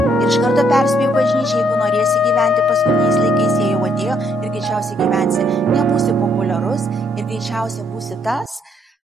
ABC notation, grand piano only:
X:1
M:4/4
L:1/8
Q:"Swing 16ths" 1/4=85
K:Ebm
V:1 name="Grand piano"
z8 | z4 z a g =d | z8 |]
V:2 name="Grand piano" clef=bass
[B,,E,A,DF]8 | [B,,E,A,DF]6 [=D,F,G,A,B,]2 | [B,,E,A,DF]8 |]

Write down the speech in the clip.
Ir iš karto perspėjau bažnyčiai, jeigu norėsi gyventi paskutiniais laikais, jie jau atėjo ir greičiausiai gyvensi, nebūsi populiarus ir greičiausiai būsi tas,